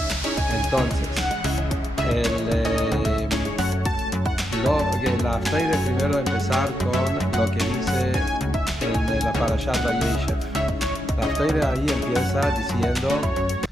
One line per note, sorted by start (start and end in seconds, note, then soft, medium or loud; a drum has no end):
0.00 0.22 C#2 loud
0.00 13.66 C#3 medium
0.00 3.55 E3 medium
0.00 3.55 G#3 medium
0.00 3.55 C#4 medium
0.00 downlifter medium
0.10 muted clean electric guitar stroke soft
0.10 snare loud
0.10 clap medium
0.10 clap loud
0.10 closed hi-hat loud
0.24 0.66 C#4 medium
0.24 0.66 D#4 medium
0.24 0.66 E4 medium
0.24 0.66 G#4 medium
0.24 0.66 C#5 loud
0.24 closed hi-hat medium
0.37 0.47 C#2 medium
0.37 0.47 D#4 medium
0.37 0.88 G#5 medium
0.37 kick medium
0.37 closed hi-hat medium
0.51 0.70 C#2 medium
0.51 0.61 C#4 medium
0.51 closed hi-hat medium
0.64 muted clean electric guitar stroke soft
0.64 closed hi-hat loud
0.77 0.87 C#2 loud
0.77 0.88 B3 medium
0.77 1.30 C#4 medium
0.77 1.30 D#4 medium
0.77 1.30 E4 medium
0.77 1.30 G#4 medium
0.77 1.30 C#5 medium
0.77 closed hi-hat medium
0.91 1.30 C#2 medium
0.91 1.01 G#3 medium
0.91 kick loud
0.91 closed hi-hat medium
1.04 closed hi-hat medium
1.17 1.55 F#5 medium
1.17 snare medium
1.17 clap loud
1.17 clap medium
1.17 closed hi-hat medium
1.31 1.41 G#3 medium
1.31 closed hi-hat medium
1.44 1.83 C#2 loud
1.44 1.86 C#4 medium
1.44 1.87 E4 medium
1.44 1.87 G#4 medium
1.44 1.86 D#5 medium
1.44 1.87 E5 loud
1.44 muted clean electric guitar stroke soft
1.44 open hi-hat medium
1.58 1.68 C#4 medium
1.58 closed hi-hat medium
1.71 1.81 C#4 medium
1.71 kick loud
1.71 closed hi-hat medium
1.85 closed hi-hat medium
1.97 2.37 C#2 loud
1.97 2.50 C#4 medium
1.97 2.51 E4 medium
1.97 2.51 G#4 medium
1.97 2.50 D#5 medium
1.97 2.51 E5 medium
1.97 2.09 E5 medium
1.97 muted clean electric guitar stroke soft
1.97 closed hi-hat medium
2.11 2.22 D#4 medium
2.11 kick loud
2.11 closed hi-hat medium
2.25 2.36 C#5 medium
2.25 muted clean electric guitar stroke soft
2.25 snare medium
2.25 clap medium
2.25 clap loud
2.25 closed hi-hat medium
2.38 closed hi-hat medium
2.51 2.61 C#2 medium
2.51 2.62 D#4 medium
2.51 kick medium
2.51 closed hi-hat medium
2.65 2.84 C#2 medium
2.65 3.17 C#4 medium
2.65 2.75 C#4 medium
2.65 3.17 D#4 medium
2.65 3.18 E4 medium
2.65 3.18 G#4 medium
2.65 3.18 C#5 loud
2.65 2.88 D#5 medium
2.65 closed hi-hat medium
2.78 muted clean electric guitar stroke soft
2.78 closed hi-hat loud
2.92 3.01 C#2 loud
2.92 3.02 B3 medium
2.92 closed hi-hat medium
3.05 3.44 C#2 loud
3.05 3.15 G#3 medium
3.05 3.16 E5 medium
3.05 kick loud
3.05 closed hi-hat medium
3.18 closed hi-hat medium
3.32 3.57 C#4 loud
3.32 3.59 D#4 medium
3.32 3.59 E4 medium
3.32 3.59 G#4 medium
3.32 3.58 C#5 loud
3.32 snare loud
3.32 clap loud
3.32 clap medium
3.32 closed hi-hat medium
3.45 3.56 G#3 medium
3.45 closed hi-hat medium
3.58 3.97 F#2 loud
3.58 8.10 F#3 medium
3.58 4.34 A3 medium
3.58 8.10 A3 medium
3.58 4.34 C#4 medium
3.58 4.34 F#4 medium
3.58 8.10 F#4 medium
3.58 4.34 A4 medium
3.58 4.34 C#5 medium
3.58 3.70 F#5 medium
3.58 muted clean electric guitar stroke medium
3.58 open hi-hat medium
3.72 3.82 C#4 medium
3.72 closed hi-hat medium
3.85 3.96 F#4 medium
3.85 4.08 A5 loud
3.85 kick loud
3.85 closed hi-hat medium
3.99 closed hi-hat medium
4.12 4.51 F#2 loud
4.12 muted clean electric guitar stroke soft
4.12 closed hi-hat medium
4.26 4.36 E4 medium
4.26 4.37 F#5 medium
4.26 kick loud
4.26 closed hi-hat medium
4.39 muted clean electric guitar stroke soft
4.39 snare medium
4.39 clap medium
4.39 clap loud
4.39 closed hi-hat medium
4.52 4.94 A3 medium
4.52 4.94 C#4 medium
4.52 4.95 F#4 medium
4.52 4.95 A4 medium
4.52 4.95 C#5 medium
4.52 closed hi-hat medium
4.66 4.76 F#2 medium
4.66 4.76 E4 medium
4.66 5.16 A5 medium
4.66 kick medium
4.66 closed hi-hat medium
4.79 4.99 F#2 medium
4.79 4.89 C#4 medium
4.79 closed hi-hat medium
4.93 muted clean electric guitar stroke medium
4.93 closed hi-hat medium
5.06 5.16 F#2 loud
5.06 5.59 A3 medium
5.06 5.16 B3 medium
5.06 5.59 C#4 medium
5.06 5.59 F#4 medium
5.06 5.59 A4 medium
5.06 5.59 C#5 medium
5.06 closed hi-hat medium
5.19 5.58 F#2 loud
5.19 5.30 A3 medium
5.19 kick loud
5.19 closed hi-hat medium
5.33 closed hi-hat medium
5.46 5.84 G#5 medium
5.46 snare loud
5.46 clap medium
5.46 clap loud
5.46 closed hi-hat medium
5.60 5.70 A3 medium
5.60 closed hi-hat medium
5.73 6.12 F#2 loud
5.73 6.15 A3 medium
5.73 6.15 C#4 medium
5.73 6.15 F#4 medium
5.73 6.15 A4 medium
5.73 6.15 C#5 medium
5.73 muted clean electric guitar stroke soft
5.73 open hi-hat medium
5.86 5.97 C#4 medium
5.86 closed hi-hat medium
6.00 6.10 F#3 medium
6.00 closed hi-hat loud
6.13 closed hi-hat medium
6.26 6.65 F#2 loud
6.26 6.79 A3 medium
6.26 6.79 C#4 medium
6.26 6.79 F#4 medium
6.26 6.79 A4 medium
6.26 6.79 C#5 medium
6.26 6.38 F#5 medium
6.26 muted clean electric guitar stroke soft
6.26 closed hi-hat medium
6.40 6.50 G#3 medium
6.40 closed hi-hat medium
6.53 6.65 C#5 medium
6.53 snare medium
6.53 clap medium
6.53 clap loud
6.53 closed hi-hat loud
6.67 closed hi-hat medium
6.80 6.90 F#2 medium
6.80 6.90 G#3 medium
6.80 closed hi-hat medium
6.93 7.13 F#2 medium
6.93 7.04 F#3 medium
6.93 7.46 A3 medium
6.93 7.46 C#4 medium
6.93 7.46 F#4 medium
6.93 7.46 A4 medium
6.93 7.46 C#5 loud
6.93 7.16 E5 medium
6.93 closed hi-hat medium
7.07 muted clean electric guitar stroke soft
7.07 closed hi-hat loud
7.20 7.30 F#2 loud
7.20 7.31 G#3 medium
7.20 closed hi-hat medium
7.33 7.72 F#2 medium
7.33 7.44 A3 medium
7.33 7.45 F#5 medium
7.33 clap medium
7.33 closed hi-hat medium
7.47 closed hi-hat medium
7.60 8.02 A3 loud
7.60 8.02 C#4 medium
7.60 8.03 F#4 medium
7.60 8.03 A4 medium
7.60 8.03 C#5 loud
7.60 snare loud
7.60 clap medium
7.60 clap loud
7.60 closed hi-hat medium
7.74 7.84 C#4 medium
7.74 closed hi-hat medium
7.87 8.26 F#2 loud
7.87 7.99 F#5 medium
7.87 muted clean electric guitar stroke soft
7.87 open hi-hat medium
8.01 8.11 A3 medium
8.01 closed hi-hat medium
8.14 12.12 E3 medium
8.14 10.26 G#3 medium
8.14 8.67 C#4 medium
8.14 12.12 C#4 loud
8.14 8.24 C#4 medium
8.14 8.67 D#4 medium
8.14 8.67 E4 medium
8.14 8.67 G#4 medium
8.14 8.67 C#5 medium
8.14 8.37 G#5 loud
8.14 kick loud
8.14 closed hi-hat medium
8.27 closed hi-hat medium
8.41 8.80 C#2 loud
8.41 muted clean electric guitar stroke soft
8.41 closed hi-hat medium
8.54 8.64 D#4 medium
8.54 8.66 E5 medium
8.54 kick loud
8.54 closed hi-hat medium
8.67 muted clean electric guitar stroke soft
8.67 snare medium
8.67 clap medium
8.67 clap loud
8.67 closed hi-hat medium
8.81 9.23 C#4 medium
8.81 9.23 D#4 medium
8.81 9.23 E4 medium
8.81 9.23 G#4 medium
8.81 9.23 C#5 medium
8.81 closed hi-hat medium
8.94 9.04 C#2 medium
8.94 9.05 D#4 medium
8.94 9.45 G#5 medium
8.94 kick medium
8.94 closed hi-hat medium
9.08 9.27 C#2 medium
9.08 9.18 C#4 medium
9.08 closed hi-hat medium
9.21 muted clean electric guitar stroke soft
9.21 closed hi-hat loud
9.34 9.44 C#2 loud
9.34 9.45 B3 medium
9.34 9.87 C#4 medium
9.34 9.87 D#4 medium
9.34 9.87 E4 medium
9.34 9.88 G#4 medium
9.34 9.88 C#5 medium
9.34 closed hi-hat medium
9.48 9.87 C#2 medium
9.48 9.58 G#3 medium
9.48 kick loud
9.48 closed hi-hat medium
9.61 closed hi-hat medium
9.74 10.12 F#5 medium
9.74 snare loud
9.74 clap loud
9.74 clap medium
9.74 closed hi-hat medium
9.88 9.98 G#3 medium
9.88 closed hi-hat medium
10.01 10.40 C#2 loud
10.01 10.44 C#4 medium
10.01 10.44 E4 medium
10.01 10.44 G#4 medium
10.01 10.44 D#5 medium
10.01 10.44 E5 medium
10.01 muted clean electric guitar stroke medium
10.01 open hi-hat medium
10.15 10.25 C#4 medium
10.15 closed hi-hat medium
10.28 13.66 F#3 medium
10.28 10.39 C#4 medium
10.28 kick loud
10.28 closed hi-hat loud
10.41 closed hi-hat medium
10.55 10.94 C#2 loud
10.55 11.08 C#4 medium
10.55 11.08 D#4 medium
10.55 11.08 E4 medium
10.55 11.08 G#4 medium
10.55 11.08 C#5 medium
10.55 10.66 E5 medium
10.55 muted clean electric guitar stroke soft
10.55 closed hi-hat medium
10.68 10.79 D#4 medium
10.68 kick loud
10.68 closed hi-hat medium
10.82 10.93 C#5 medium
10.82 muted clean electric guitar stroke soft
10.82 snare medium
10.82 clap loud
10.82 closed hi-hat loud
10.96 closed hi-hat medium
11.09 11.18 C#2 medium
11.09 11.19 D#4 medium
11.09 kick medium
11.09 closed hi-hat medium
11.22 11.42 C#2 medium
11.22 11.75 C#4 medium
11.22 11.32 C#4 medium
11.22 11.75 D#4 medium
11.22 11.75 E4 medium
11.22 11.75 G#4 medium
11.22 11.75 C#5 loud
11.22 11.45 D#5 medium
11.22 closed hi-hat medium
11.35 muted clean electric guitar stroke soft
11.35 closed hi-hat loud
11.49 11.59 C#2 loud
11.49 11.59 B3 medium
11.49 closed hi-hat medium
11.62 11.73 G#3 medium
11.62 11.74 E5 medium
11.62 kick loud
11.62 closed hi-hat medium
11.76 closed hi-hat medium
11.89 12.15 C#4 loud
11.89 12.16 D#4 medium
11.89 12.16 E4 medium
11.89 12.16 G#4 medium
11.89 12.15 C#5 loud
11.89 snare loud
11.89 clap loud
11.89 clap medium
11.89 closed hi-hat medium
12.02 12.13 G#3 medium
12.02 closed hi-hat medium
12.15 12.55 F#2 loud
12.15 13.66 A3 medium
12.15 12.91 A3 medium
12.15 12.91 C#4 medium
12.15 13.66 F#4 medium
12.15 12.91 F#4 medium
12.15 12.91 A4 medium
12.15 12.91 C#5 loud
12.15 12.27 F#5 medium
12.15 muted clean electric guitar stroke soft
12.15 open hi-hat medium
12.29 12.39 C#4 medium
12.29 closed hi-hat medium
12.42 12.53 F#4 medium
12.42 12.65 A5 loud
12.42 kick loud
12.42 closed hi-hat loud
12.56 closed hi-hat medium
12.69 13.08 F#2 loud
12.69 muted clean electric guitar stroke soft
12.69 closed hi-hat medium
12.83 12.93 E4 medium
12.83 12.94 F#5 medium
12.83 kick loud
12.83 closed hi-hat medium
12.96 muted clean electric guitar stroke soft
12.96 snare medium
12.96 clap medium
12.96 clap loud
12.96 closed hi-hat loud
13.10 13.52 A3 medium
13.10 13.52 C#4 medium
13.10 13.52 F#4 medium
13.10 13.52 A4 medium
13.10 13.52 C#5 loud
13.10 closed hi-hat medium
13.23 13.33 F#2 medium
13.23 13.33 E4 medium
13.23 13.66 C#5 medium
13.23 kick medium
13.23 closed hi-hat medium
13.36 13.56 F#2 medium
13.36 13.47 C#4 medium
13.36 closed hi-hat medium
13.49 muted clean electric guitar stroke soft
13.49 closed hi-hat loud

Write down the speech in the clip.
Entonces, el, eh, lo, la aftoire primero empezar con lo que dice en la Parashat Vayeshev. La aftoire ahí empieza diciendo